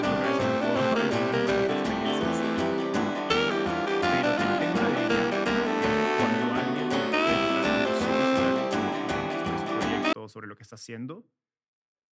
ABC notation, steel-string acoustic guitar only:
X:1
M:4/4
L:1/8
Q:"Swing" 1/4=166
K:G
V:1 name="Steel-string acoustic guitar"
[C,E,A,EG] [A,EG] [C,E,A,EG] [A,EG] [E,A,EG] [A,EG] [C,E,A,EG] [A,EG] | [C,E,A,EG] [A,EG] [C,E,A,EG] [A,EG] [E,A,EG] [A,EG] [C,E,A,EG] [A,EG] | [G,,D,E,G,B,E] [E,G,B,E] [G,,D,E,G,B,E] [E,G,B,E] [E,G,B,E] [E,G,B,E] [G,,D,E,G,B,E] [E,G,B,E] | [G,,D,E,G,B,E] [E,G,B,E] [G,,D,E,G,B,E] [E,G,B,E] [E,G,B,E] [E,G,B,E] [G,,D,E,G,B,E] [E,G,B,E] |
[D,F,A,B,F] [A,B,F] [D,F,A,B,F] [A,B,F] [F,A,B,F] [A,B,F] [D,F,A,B,F] [A,B,F] | [C,E,A,EG] [A,EG] [C,E,A,EG] [A,EG] [E,A,EG] [A,EG] [C,E,A,EG] [A,EG] | [G,,D,E,G,B,E] [E,G,B,E] [G,,D,E,G,B,E] [E,G,B,E] [E,G,B,E] [E,G,B,E] [G,,D,E,G,B,E] [E,G,B,E] |]